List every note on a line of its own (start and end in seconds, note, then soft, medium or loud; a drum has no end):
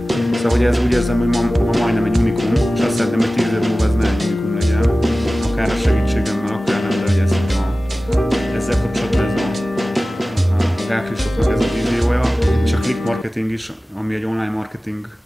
0.00 1.48 A#3 medium
0.00 1.49 D4 medium
0.00 1.51 F4 medium
0.00 1.52 G4 medium
0.09 0.88 A#3 medium
0.09 snare loud
0.09 closed hi-hat medium
0.09 maracas soft
0.33 snare soft
0.50 0.87 C2 medium
0.50 closed hi-hat medium
0.50 maracas medium
0.73 snare medium
0.73 maracas medium
0.92 2.94 F1 medium
0.92 1.70 F3 medium
0.92 closed hi-hat medium
0.92 maracas soft
1.33 closed hi-hat medium
1.33 maracas medium
1.51 2.49 A#3 medium
1.51 2.51 D4 medium
1.55 2.52 F4 medium
1.55 kick medium
1.55 maracas soft
1.60 2.54 G4 medium
1.74 2.52 F3 medium
1.74 snare loud
1.74 closed hi-hat medium
1.74 maracas soft
2.14 kick medium
2.14 closed hi-hat medium
2.14 maracas medium
2.38 snare soft
2.38 maracas medium
2.52 4.76 A#3 medium
2.52 4.78 D4 medium
2.56 3.34 A#3 medium
2.56 4.79 F4 medium
2.56 kick loud
2.56 closed hi-hat medium
2.56 maracas soft
2.61 4.81 G4 medium
2.79 snare soft
2.97 closed hi-hat medium
2.97 maracas medium
3.20 snare soft
3.20 maracas soft
3.38 4.17 F3 medium
3.38 snare loud
3.38 closed hi-hat medium
3.38 maracas soft
3.62 snare medium
3.79 4.16 C2 loud
3.79 closed hi-hat medium
3.79 maracas medium
4.01 snare soft
4.01 maracas medium
4.20 4.99 F3 medium
4.20 closed hi-hat medium
4.20 maracas soft
4.61 5.40 D2 medium
4.61 closed hi-hat medium
4.61 maracas medium
4.80 5.78 A#3 medium
4.80 5.80 D4 medium
4.80 maracas medium
4.85 5.81 F4 medium
4.85 kick medium
4.89 5.83 G4 medium
5.02 5.81 A#3 medium
5.02 snare loud
5.02 open hi-hat medium
5.02 maracas soft
5.26 snare medium
5.42 5.80 G1 medium
5.42 closed hi-hat medium
5.42 maracas medium
5.65 snare medium
5.65 maracas soft
5.80 8.05 A#3 medium
5.80 8.07 C4 medium
5.80 maracas soft
5.84 6.21 C2 loud
5.84 6.63 G3 medium
5.84 8.08 D#4 medium
5.84 kick loud
5.84 closed hi-hat medium
5.90 8.10 G4 medium
6.26 closed hi-hat medium
6.26 maracas medium
6.47 maracas soft
6.66 7.45 G3 medium
6.66 snare loud
6.66 closed hi-hat medium
6.66 maracas soft
6.90 snare soft
7.07 7.45 F2 loud
7.07 closed hi-hat medium
7.07 maracas medium
7.29 snare medium
7.29 maracas medium
7.48 9.51 A#1 medium
7.48 8.28 C4 medium
7.48 closed hi-hat medium
7.48 maracas soft
7.90 closed hi-hat medium
7.90 maracas medium
8.08 9.07 A#3 medium
8.08 9.08 C4 medium
8.12 9.10 D#4 medium
8.12 kick medium
8.12 maracas medium
8.17 9.11 G4 medium
8.30 9.10 G3 medium
8.30 snare loud
8.30 closed hi-hat medium
8.30 maracas soft
8.72 kick medium
8.72 closed hi-hat medium
8.72 maracas medium
8.95 snare soft
8.95 maracas soft
9.09 11.34 A#3 medium
9.09 11.35 C4 medium
9.09 closed hi-hat medium
9.13 9.92 G3 medium
9.13 11.37 D#4 medium
9.13 kick loud
9.13 maracas soft
9.19 11.39 G4 medium
9.37 snare medium
9.55 closed hi-hat medium
9.55 maracas medium
9.77 snare soft
9.77 maracas soft
9.95 10.74 C4 medium
9.95 snare loud
9.95 closed hi-hat medium
9.95 maracas soft
10.20 snare soft
10.37 10.73 F2 loud
10.37 closed hi-hat medium
10.37 maracas medium
10.60 snare medium
10.60 maracas medium
10.78 11.15 G3 medium
10.78 closed hi-hat medium
10.78 maracas soft
11.19 11.97 G1 medium
11.19 11.56 C4 loud
11.19 closed hi-hat medium
11.19 maracas medium
11.37 12.36 A#3 medium
11.37 12.37 C4 medium
11.42 12.39 D#4 medium
11.42 kick medium
11.42 maracas medium
11.46 12.40 G4 medium
11.60 11.99 G4 medium
11.60 snare medium
11.60 open hi-hat medium
11.60 maracas soft
11.84 snare medium
12.01 12.38 C2 medium
12.01 closed hi-hat medium
12.01 maracas medium
12.23 snare medium
12.23 maracas medium
12.38 13.22 A#3 medium
12.38 13.22 D4 medium
12.42 12.79 D#2 loud
12.42 13.22 D#3 medium
12.42 13.21 G3 medium
12.42 13.22 G4 medium
12.42 13.22 D6 medium
12.42 kick loud
12.42 closed hi-hat medium
12.42 maracas soft
12.47 13.22 G4 medium
12.83 closed hi-hat medium
12.83 maracas medium
13.06 maracas soft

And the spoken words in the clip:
Uh-huh. Szóval, hogy ez úgy érzem, hogy ma, ma majdnem egy unikum, és azt uh-huh. szeretném, hogy tíz év múlva ez ne egy unikum legyen, uh-huh. akár a segítségemmel, akár nem, de hogy ez így a, ezzel kapcsolatban ez a, a, a Gál Kristófnak ez a víziója, uh-huh. és a Click Marketing is, ami egy online marketing